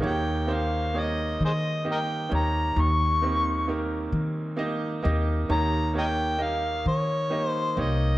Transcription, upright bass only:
X:1
M:6/8
L:1/8
Q:3/8=44
K:Ebmix
V:1 name="Upright bass" clef=bass
E,,3 E,2 E,, | E,,3 E,2 E,, | E,,3 E,2 C,, |]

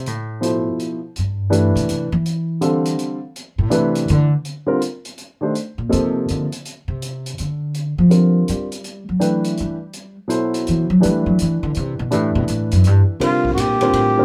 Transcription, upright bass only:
X:1
M:3/4
L:1/8
Q:"Swing" 1/4=164
K:Ddor
V:1 name="Upright bass" clef=bass
A,,3 z3 | G,,3 B,, C, E,- | E,4 z2 | z A,, C,2 D, z |
[K:Dphr] z6 | z B,, C,2 D, z | z C,3 D,2- | D, F,3 G,2- |
G, ^F,3 G,2- | G, z3 =E, ^F, | G, ^F, =E, D, C, =B,, | A,, =B,, A,, ^F,, G,, z |
C,2 B,,2 A,,2 |]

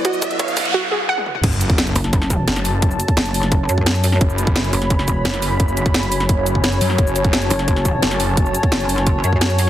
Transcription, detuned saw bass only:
X:1
M:4/4
L:1/8
Q:1/4=173
K:F#m
V:1 name="Detuned saw bass" clef=bass
z8 | F,,,3 z3 F,,,2- | F,,, z6 z | F,,,3 z3 F,,,2- |
F,,, F,,,3 F,,,3 F,, | F,,,3 z3 F,,,2- | F,,, z6 z |]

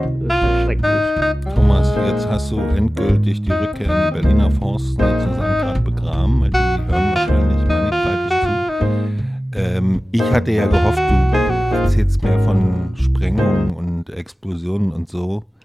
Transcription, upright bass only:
X:1
M:4/4
L:1/8
Q:"Swing" 1/4=157
K:Abmix
V:1 name="Upright bass" clef=bass
C,,2 B,,,2 A,,, z D,,2 | C,,2 B,,,2 D,,2 E,,2 | A,,2 F,, z E,,2 D,,2 | C,,2 B,,,2 A,,,2 B,,,2 |
C,,2 B,,,2 E,,2 D,,2 | E,,2 F,,2 G,, z A,,2 | C,2 B,,2 G,,2 F,,2 | E,,2 C,,2 B,,,2 G,,,2 |
A,,,2 B,,,2 C,,2 D,,2 |]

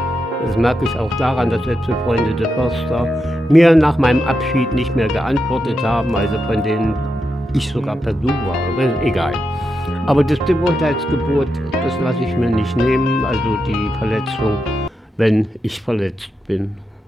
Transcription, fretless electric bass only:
X:1
M:4/4
L:1/16
Q:"Swing 16ths" 1/4=113
K:Fm
V:1 name="Fretless electric bass" clef=bass
F,,,2 z F,,, F,,,2 F,,,2 F,,,2 F,,2 F,,,2 F,,,2 | E,,2 z E,, E,,2 E,,2 E,,2 E,2 E,,2 E,,2 | C,,2 z C,, C,,2 C,,2 C,,2 C,2 C,,2 D,,2- | D,,2 z D,, D,,2 D,,2 D,,2 D,2 D,,2 F,,,2- |
F,,,2 z F,,, F,,,2 F,,,2 F,,,2 F,,2 F,,,2 F,,,2 | E,,2 z E,, E,,2 E,,2 F,,2 F,2 F,,2 F,,2 | C,,2 z C,, C,,2 C,,2 C,,2 C,2 C,,2 D,,2 |]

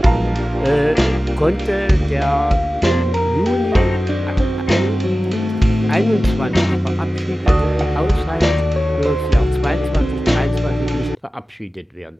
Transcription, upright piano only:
X:1
M:12/8
L:1/8
Q:3/8=65
K:Dphr
V:1 name="Upright piano"
[FBfa]12 | [^FAce]12 | [D^FAe']12 |]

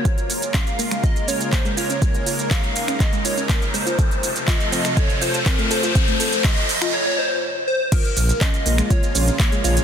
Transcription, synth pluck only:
X:1
M:4/4
L:1/16
Q:1/4=122
K:Bbm
V:1 name="Synth pluck"
F z3 D z B, A, F z D z B, A, F D | B, A, F z4 D B, A, F D B, z A, F | =A z3 F z C =A, A z F z C A, A F | C =A, =A z4 F z8 |
F z3 D z B, A, F z D z B, A, F D |]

